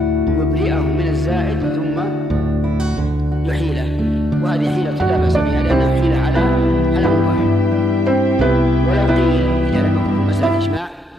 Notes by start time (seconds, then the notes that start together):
Already playing: D2 A2 D3 A3 D4 E4 F#4
0.27 D2 D3
0.62 F#4
1.29 A3
1.61 D3 D4
1.97 F#4
2.30 D2 A2 D4
2.64 E4
2.80 F#4
2.97 D2 D3 D4
3.32 F#4
3.99 A3
4.32 D3 D4
4.67 F#4
5.00 F#2 A2 D4 F#4 F#5
5.18 E2
5.35 D2 D4 F#4 D5
5.53 C2
5.68 C2 C3 C4 E4 G4 C5 E5 G5
6.35 G3 B3 E4 B4
6.70 E3
7.03 G2 G3 B3 E4 G4 B4
7.37 G2
7.72 G3
8.07 C4 C5
8.39 C2 C3 B3 E4 G4 B4
9.08 B3 E4 B4
9.40 E3
9.72 G2 B3
10.05 G2
10.41 B3 E4 E5